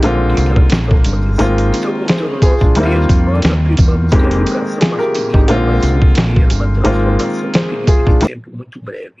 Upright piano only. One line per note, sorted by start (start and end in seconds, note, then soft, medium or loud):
0.00 1.13 D3 medium
0.00 1.13 G#3 medium
0.00 1.13 A#3 medium
0.00 0.21 D#4 medium
0.00 0.20 G4 medium
0.04 1.14 C4 medium
0.04 1.14 F4 loud
1.38 1.85 D#3 medium
1.38 1.86 G#3 medium
1.38 1.86 A#3 medium
1.38 1.86 C4 medium
1.38 1.87 F4 loud
2.09 2.41 G#4 medium
2.09 2.41 C5 medium
2.43 2.59 F4 medium
2.43 2.60 G#4 medium
2.60 2.93 D4 medium
2.60 2.84 F4 medium
2.76 3.86 D#3 medium
2.76 3.86 G3 medium
2.76 3.87 A#3 medium
2.76 3.87 C4 medium
2.76 2.85 E4 medium
2.85 3.90 F4 loud
4.11 4.58 F2 medium
4.11 4.59 D#3 medium
4.11 4.59 G#3 medium
4.11 4.59 A#3 medium
4.11 4.60 C4 medium
4.11 4.60 G4 medium
4.81 4.99 F4 medium
4.81 4.99 G#4 medium
4.99 5.31 G4 medium
4.99 5.31 A#4 medium
5.33 5.66 D#4 medium
5.33 5.66 G4 medium
5.48 6.58 D3 medium
5.48 6.58 G#3 medium
5.48 6.59 A#3 medium
5.48 6.59 C4 medium
5.48 6.59 F4 loud
6.84 7.31 D#3 medium
6.84 7.31 G#3 medium
6.84 7.32 A#3 medium
6.84 7.32 C4 medium
6.84 7.32 F4 medium
7.55 7.87 G#4 medium
7.55 7.86 C5 medium
7.88 8.04 F4 medium
7.88 8.06 G#4 medium
8.06 8.27 D4 medium
8.06 8.27 F4 medium
8.21 8.27 D#3 medium
8.21 8.27 G3 medium
8.21 8.27 A#3 medium
8.21 8.27 C4 medium
8.21 8.27 E4 medium